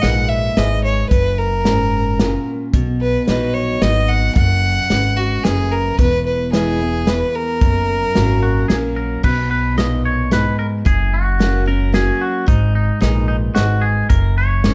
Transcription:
Already playing: G#2
0.02 A#1 A#2 D#4 G#4 B4 F#5, snare, closed hi-hat
0.29 E5
0.57 G#1 G#2 D#4 G#4 B4 D#5, snare, closed hi-hat
0.84 C#5
1.09 F#1 F#2 B4, kick, closed hi-hat
1.38 A#4
1.65 G#2 C#4 F#4 A#4, snare, closed hi-hat
2.19 A#2 C#4 F#4 A#4, snare, closed hi-hat
2.73 B1 B2, kick, closed hi-hat
3.01 B4
3.27 A#1 F#3 B3 D#4 F#4 B4, snare, closed hi-hat
3.54 C#5
3.81 G#1 F#3 B3 D#4 F#4 B4 D#5, snare, closed hi-hat
4.08 F#5
4.35 F#1 F#2 F#5, kick, closed hi-hat
4.90 G#1 G#2 C#4 F#4 B4, snare, closed hi-hat
5.17 F#4
5.43 F#1 F#2 C#4 F#4 G#4 B4, snare, closed hi-hat
5.72 A#4
5.98 E1 E2 B4, kick, closed hi-hat
6.26 B4
6.53 E3 G#3 B3 E4 G#4 B4, snare, closed hi-hat
6.81 B3 E4
7.07 E2 E4 G#4 B4, snare, closed hi-hat
7.35 A#4
7.61 F#1 F#2, kick, closed hi-hat
8.15 G#1 F#3 A#3 C#4 F#4 A#4, snare, closed hi-hat
8.43 F#4
8.68 A#1 F#3 A#3 C#4 F#4 G#4 A#4, snare, closed hi-hat
8.96 A#4
9.23 B1 B2 B4, kick, crash
9.51 B4
9.78 A#2 D#4 F#4 B4 D#5, snare, closed hi-hat
10.05 C#5
10.31 G#2 D#4 F#4 B4, snare, closed hi-hat
10.59 A#4
10.85 F#1 F#2 G#4, kick, closed hi-hat
11.14 F#4
11.39 F#3 A#3 C#4 F#4 A#4, snare, closed hi-hat
11.66 C#4 F#4 A#4
11.92 F#3 A#3 C#4 F#4 G#4 A#4, snare, closed hi-hat
12.21 F#4
12.46 G#1 G#2 D#4, kick, closed hi-hat
12.75 D#4
13.00 A#1 A#2 D#4 G#4 B4, snare, closed hi-hat
13.28 D#4
13.55 G#1 G#2 D#4 F#4 G#4 B4, snare, closed hi-hat
13.81 G#4
14.09 F#1 F#2 A#4, kick, closed hi-hat
14.38 C#5
14.63 G#2 C#4 F#4 A#4, snare, closed hi-hat

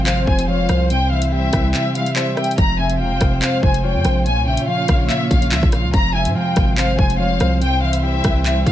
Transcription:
Already playing: G#1 C3 F3 G#3 C4 F4 C5
0.06 F2 C5 F5, clap, closed hi-hat
0.27 F1 C3 G#5, kick
0.39 closed hi-hat
0.48 F3 C#5 F5
0.69 C2 F2 C5, cross-stick, closed hi-hat
0.90 C3 G3 C4 E4 G5, closed hi-hat
1.11 E3 E5 F5
1.22 closed hi-hat
1.32 G3 E5 G5
1.53 C2 E3, kick, cross-stick, closed hi-hat
1.74 C3 E5, clap, closed hi-hat
1.95 E3 E5 F5, closed hi-hat
2.06 closed hi-hat
2.16 G3 C5 E5, clap
2.37 C3 E5 G5, cross-stick, closed hi-hat
2.44 closed hi-hat
2.51 closed hi-hat
2.58 F1 F2 G#3 C4 F4 C5 A#5, kick, closed hi-hat
2.79 C3 E5 G#5
2.90 closed hi-hat
2.99 E1 F3 F5 G5
3.11 F1
3.21 F1 C3, kick, cross-stick, closed hi-hat
3.42 F2 C5 F5, clap, closed hi-hat
3.63 F1 C3 G#5, kick
3.74 closed hi-hat
3.84 F3 C#5 G5
3.95 F2
4.05 A#1 F2 C5, cross-stick, closed hi-hat
4.26 A#2 A#3 C#4 C#5 G#5, closed hi-hat
4.37 C2
4.47 A#1 C#3 E5 G5
4.57 closed hi-hat
4.67 F3 F5
4.88 A#1 C#3, kick, cross-stick, closed hi-hat
5.09 A#2 E5, clap, closed hi-hat
5.31 A#1 C#3 F5, kick, closed hi-hat
5.42 closed hi-hat
5.51 C#2 F3 E5, clap
5.63 A#1, kick
5.72 A#2 F5, cross-stick, closed hi-hat
5.84 C#2
5.93 F1 F2 G#3 C4 C5 A#5, kick, closed hi-hat
6.15 C3 E5 G#5
6.25 G#2, closed hi-hat
6.35 F3 F5 G5
6.56 G#1 C3, kick, cross-stick, closed hi-hat
6.77 F2 C5 F5, clap, closed hi-hat
6.99 F1 C3 G#5, kick
7.10 closed hi-hat
7.20 F3 C#5 F5
7.40 C2 F2 C5, cross-stick, closed hi-hat
7.61 C3 G3 E4 G5, closed hi-hat
7.83 E3 E5 F5
7.93 closed hi-hat
8.03 G3 E5 G5
8.24 C2 E3, kick, cross-stick, closed hi-hat
8.45 C3 E5, clap, closed hi-hat
8.66 C2 E3 E5 F5, kick, closed hi-hat

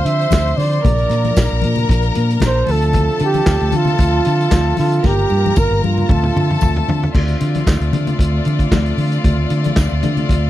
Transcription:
Already playing: D3 F3 C4 D4 F4 C5 C6
0.05 D3 E5, closed hi-hat, muted conga
0.21 closed hi-hat
0.31 D2, kick, snare, clap, tambourine, muted conga, high conga
0.47 closed hi-hat
0.57 D3 D5, snare, open hi-hat, high conga
0.73 closed hi-hat
0.84 A#1 A#3 D4 A#4 A#5, kick, closed hi-hat, muted conga, low conga
0.98 closed hi-hat
1.10 A#2, closed hi-hat, muted conga
1.25 closed hi-hat, high conga
1.36 A#1, kick, snare, clap, tambourine, muted conga
1.52 A#1
1.62 A#2, closed hi-hat, muted conga, high conga
1.76 closed hi-hat, low conga
1.89 A#1, kick, closed hi-hat
2.02 closed hi-hat
2.15 A#2, closed hi-hat, muted conga
2.30 closed hi-hat
2.40 A#1, kick, snare, clap, tambourine, muted conga, high conga
2.46 C5
2.67 D2 D3 C4 F4 A4 E5 A5, open hi-hat, muted conga, high conga
2.72 A4
2.82 closed hi-hat
2.93 kick, closed hi-hat, muted conga, low conga
3.20 D3, closed hi-hat, muted conga
3.24 G4
3.34 closed hi-hat, high conga
3.46 D2, kick, snare, clap, tambourine, muted conga
3.60 D2, closed hi-hat
3.72 D3, closed hi-hat, muted conga, high conga
3.76 F4
3.85 closed hi-hat, low conga
3.98 D2, kick, closed hi-hat, muted conga
4.25 D3, closed hi-hat, muted conga
4.41 closed hi-hat
4.51 D2, kick, snare, clap, tambourine, muted conga, high conga
4.77 D3 F4, snare, open hi-hat, muted conga, high conga
4.92 closed hi-hat
5.04 G1 G3 A#3 G4 A#4 A#5, kick, snare, muted conga, low conga
5.30 G2, muted conga
5.46 high conga
5.56 G1 A#4, kick, high tom, tambourine
5.71 G1
5.84 G2 F4, muted conga, high conga
5.98 low conga
6.09 D2 D3 A3 C4 F4 A4 E5 A5, kick, mid tom, muted conga
6.23 mid tom
6.36 D3, mid tom, muted conga
6.50 mid tom
6.61 D2, kick, mid tom, tambourine, high conga
6.77 floor tom
6.88 D3, floor tom, muted conga, high conga
7.03 floor tom
7.13 D2 D3 A3 C4 F4 D5 E5, kick, crash, low conga
7.28 closed hi-hat
7.41 D3, closed hi-hat, muted conga
7.55 closed hi-hat, high conga
7.67 D2, kick, snare, clap, tambourine, muted conga
7.81 D2, closed hi-hat
7.93 D3, closed hi-hat, high conga, low conga
8.07 closed hi-hat, low conga
8.19 D2, kick, closed hi-hat
8.45 D3, closed hi-hat, muted conga
8.59 kick, closed hi-hat
8.71 D2, kick, snare, clap, tambourine, high conga
8.86 closed hi-hat
8.98 D3, open hi-hat, high conga
9.12 closed hi-hat
9.24 D2, kick, closed hi-hat, muted conga, low conga
9.50 D3, closed hi-hat, muted conga
9.64 closed hi-hat, high conga
9.76 D2, kick, snare, clap, tambourine
9.92 D2
10.03 D3, closed hi-hat, muted conga, high conga, low conga
10.17 closed hi-hat, low conga
10.29 D2, kick, closed hi-hat, muted conga

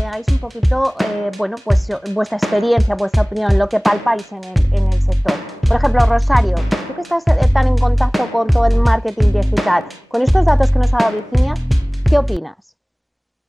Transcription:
0.13 closed hi-hat
0.28 kick, closed hi-hat
0.51 closed hi-hat
0.63 kick, closed hi-hat
0.85 closed hi-hat
0.99 snare, closed hi-hat
1.33 closed hi-hat
1.57 closed hi-hat
1.70 kick, closed hi-hat
1.91 closed hi-hat
2.06 closed hi-hat
2.26 closed hi-hat
2.43 snare, closed hi-hat
2.78 kick, closed hi-hat
2.99 closed hi-hat
3.14 kick, closed hi-hat
3.36 closed hi-hat
3.49 kick, closed hi-hat
3.71 closed hi-hat
3.85 snare, closed hi-hat
4.19 closed hi-hat
4.43 closed hi-hat
4.56 F#1, kick, closed hi-hat
4.77 closed hi-hat
4.92 closed hi-hat
5.12 closed hi-hat
5.28 snare, closed hi-hat
5.49 closed hi-hat
5.63 E1, kick, closed hi-hat
5.85 closed hi-hat
5.99 F#1, kick, closed hi-hat
6.22 closed hi-hat
6.35 G#1, kick, closed hi-hat
6.57 snare, closed hi-hat
6.71 snare, closed hi-hat
7.05 closed hi-hat
7.27 kick, closed hi-hat
7.42 F#1, kick, closed hi-hat
7.63 closed hi-hat
7.77 closed hi-hat
7.98 closed hi-hat
8.14 snare, closed hi-hat
8.49 F#1, kick, closed hi-hat
8.71 closed hi-hat
8.85 kick, closed hi-hat
9.08 closed hi-hat
9.20 G#1, kick, closed hi-hat
9.42 closed hi-hat
9.57 snare, closed hi-hat
9.91 closed hi-hat
10.14 closed hi-hat
10.27 F#1, kick, closed hi-hat
10.48 closed hi-hat
10.63 closed hi-hat
10.83 closed hi-hat
11.00 snare, closed hi-hat
11.35 E1, kick, closed hi-hat
11.56 closed hi-hat
11.71 F#1, kick, closed hi-hat
11.94 closed hi-hat
12.06 G#1, kick, closed hi-hat
12.28 closed hi-hat

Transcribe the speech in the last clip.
digáis un poquito, eh, bueno, pues vuestra experiencia, vuestra opinión, lo que palpáis en el, en el sector. Por ejemplo, Rosario, tú que estás eh, tan en contacto con todo el marketing digital, con estos datos que nos ha dado Virginia, ¿qué opinas?